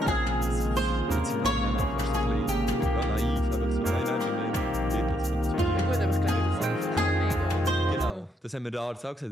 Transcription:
0.00 1.04 C#3 medium
0.00 2.78 D#3 medium
0.00 2.78 G#3 medium
0.00 8.10 F4 medium
0.00 0.07 A#4 medium
0.00 8.10 F5 medium
0.05 1.03 A#1 loud
0.05 1.06 A#3 medium
0.05 5.54 A#3 medium
0.05 1.07 C4 medium
0.05 2.80 F4 medium
0.05 0.76 G#4 medium
0.05 kick loud
0.05 shaker soft
0.10 1.08 G#4 loud
0.26 mid tom medium
0.42 shaker medium
0.60 shaker soft
0.76 1.45 C5 medium
0.76 shaker soft
1.08 1.23 D#2 medium
1.08 1.75 C3 medium
1.08 1.74 C#3 medium
1.08 1.75 A#3 medium
1.08 1.76 A#4 loud
1.08 shaker medium
1.30 shaker soft
1.44 2.40 A#1 loud
1.44 2.14 C#5 loud
1.44 cross-stick medium
1.44 shaker soft
1.76 2.10 C3 medium
1.76 2.09 C#3 medium
1.76 2.10 A#3 medium
1.76 2.11 G#4 medium
1.76 kick loud
1.76 shaker medium
1.99 mid tom medium
1.99 shaker medium
2.14 2.24 G#4 medium
2.14 shaker soft
2.48 2.73 G#1 loud
2.48 3.13 G4 medium
2.48 shaker medium
2.68 mid tom medium
2.68 shaker medium
2.78 3.80 D#3 medium
2.78 3.81 A#3 medium
2.82 3.78 C2 medium
2.82 7.96 D#3 medium
2.82 5.56 G3 medium
2.82 3.83 C4 medium
2.82 5.56 G4 medium
2.82 3.84 G4 loud
2.82 kick loud
2.82 shaker soft
3.02 mid tom medium
3.18 shaker medium
3.36 kick medium
3.36 shaker medium
3.52 shaker soft
3.83 3.99 F2 medium
3.83 4.50 D#3 medium
3.83 4.51 A#3 medium
3.83 4.51 C4 medium
3.83 shaker medium
3.87 4.52 A#4 loud
4.06 shaker soft
4.20 cross-stick medium
4.20 shaker soft
4.53 4.85 D#3 medium
4.53 4.86 A#3 medium
4.53 4.86 C4 medium
4.53 4.87 G4 medium
4.53 kick medium
4.53 mid tom medium
4.53 shaker medium
4.74 5.10 A#1 medium
4.74 shaker medium
4.91 shaker soft
5.09 5.51 C2 medium
5.09 kick medium
5.24 shaker medium
5.44 shaker medium
5.54 6.56 D#3 medium
5.54 6.57 G#3 medium
5.58 6.54 F2 medium
5.58 8.10 F3 medium
5.58 8.10 G#3 medium
5.58 6.59 C4 medium
5.58 7.97 F4 medium
5.58 6.30 F4 medium
5.58 6.60 F4 loud
5.58 8.10 D#5 medium
5.58 kick loud
5.58 shaker soft
5.79 mid tom medium
5.94 shaker medium
6.12 shaker medium
6.28 6.96 G#4 medium
6.28 shaker soft
6.60 6.75 A#2 medium
6.60 7.26 D#3 medium
6.60 7.27 G#3 medium
6.60 7.27 C4 medium
6.60 7.28 G5 loud
6.60 shaker medium
6.82 shaker soft
6.96 7.92 F2 loud
6.96 7.67 G#4 loud
6.96 cross-stick medium
6.96 shaker soft
7.29 7.61 D#3 medium
7.29 7.62 G#3 medium
7.29 7.62 C4 medium
7.29 7.63 F4 medium
7.29 kick medium
7.29 shaker medium
7.50 mid tom medium
7.50 shaker soft
7.65 8.10 C5 loud
7.65 shaker soft
7.99 8.10 C#2 loud
7.99 8.10 C#3 medium
7.99 8.10 D#4 medium
7.99 shaker medium

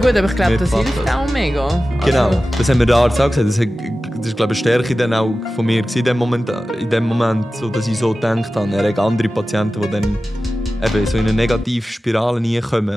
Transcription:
0.00 0.43 A#1 loud
0.00 1.68 C3 medium
0.00 3.33 C#3 medium
0.00 3.32 G#3 medium
0.00 1.66 A#3 medium
0.00 1.68 D#4 medium
0.00 1.26 D#4 loud
0.00 1.03 A#4 loud
0.00 kick loud
0.00 closed hi-hat medium
0.45 0.65 A#1 loud
0.45 1.06 C#5 loud
0.45 closed hi-hat medium
0.65 1.06 A#1 loud
0.65 kick loud
0.65 closed hi-hat medium
0.71 closed hi-hat medium
0.76 closed hi-hat medium
0.81 closed hi-hat medium
0.86 1.47 G#4 loud
0.86 clap loud
0.86 closed hi-hat medium
1.07 1.67 A#1 loud
1.07 1.27 C5 medium
1.07 1.70 C#5 medium
1.07 kick loud
1.07 closed hi-hat medium
1.28 1.70 D#4 medium
1.28 closed hi-hat medium
1.49 1.70 G#4 medium
1.70 2.30 C#2 loud
1.70 3.35 F3 medium
1.70 3.35 C4 medium
1.70 3.35 F4 medium
1.70 2.31 F5 loud
1.70 closed hi-hat medium
1.91 3.14 F4 medium
2.02 cross-stick loud
2.11 2.51 F5 medium
2.11 closed hi-hat medium
2.32 2.72 C#2 loud
2.32 3.36 F5 medium
2.32 kick loud
2.32 closed hi-hat medium
2.53 clap loud
2.53 closed hi-hat medium
2.74 3.34 C#2 loud
2.74 kick loud
2.74 closed hi-hat medium
2.95 closed hi-hat medium
3.16 3.36 F4 medium
3.16 3.36 C#5 medium
3.36 5.01 D#3 medium
3.36 6.66 F#3 medium
3.36 8.32 A#3 medium
3.36 5.01 C4 medium
3.36 6.66 D#4 medium
3.36 4.60 F#4 loud
3.36 4.37 A#4 loud
3.78 4.39 F#5 medium
4.19 4.81 C5 medium
4.40 4.60 C5 medium
4.40 5.03 F#5 medium
4.61 5.03 F#4 medium
4.82 5.02 C5 medium
5.03 6.68 C3 medium
5.03 8.33 G#3 medium
5.03 5.64 C5 loud
5.24 6.47 F4 medium
5.45 5.84 F5 medium
5.65 6.70 C5 medium
6.49 6.69 F4 medium
6.69 10.00 C3 medium
6.69 10.00 C#3 medium
6.69 7.93 D#4 loud
6.69 8.35 D#4 medium
6.69 7.70 A#4 loud
7.12 7.73 C#5 loud
7.54 8.14 G#4 medium
7.74 7.94 C5 medium
7.74 8.36 C#5 medium
7.94 8.36 D#4 medium
8.15 8.36 G#4 medium
8.37 10.01 F3 medium
8.37 10.01 G#3 medium
8.37 10.01 F4 medium
8.37 8.97 F5 loud
8.57 9.81 F4 medium
8.79 9.18 F5 medium
8.99 10.03 F5 medium
9.82 10.03 F4 medium
9.82 10.02 C#5 medium
10.03 10.43 D#1 loud
10.03 11.64 D#3 medium
10.03 11.64 F#3 medium
10.03 11.64 A#3 medium
10.03 11.64 C4 medium
10.03 11.64 F4 medium
10.03 11.03 A#4 loud
10.03 kick loud
10.03 closed hi-hat medium
10.24 closed hi-hat medium
10.45 10.65 D#1 loud
10.45 closed hi-hat medium
10.66 11.06 D#1 loud
10.66 closed hi-hat medium
10.86 clap loud
10.86 closed hi-hat medium
11.06 11.50 D#1 loud
11.06 11.27 C5 medium
11.06 kick loud
11.06 closed hi-hat medium
11.18 cross-stick loud
11.28 closed hi-hat medium
11.49 11.61 F#1 loud
11.49 closed hi-hat medium
11.59 11.64 D#1 loud

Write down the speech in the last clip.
gut, aber ich glaube, das hilft auch mega. Also, Genau, das haben wir der Arzt auch gesagt. Das, hat, das ist, glaube ich, eine Stärke dann auch von mir in dem Moment, in dem Moment so, dass ich so gedacht habe. Er hat andere Patienten, die dann eben so in eine Negativspirale reinkommen.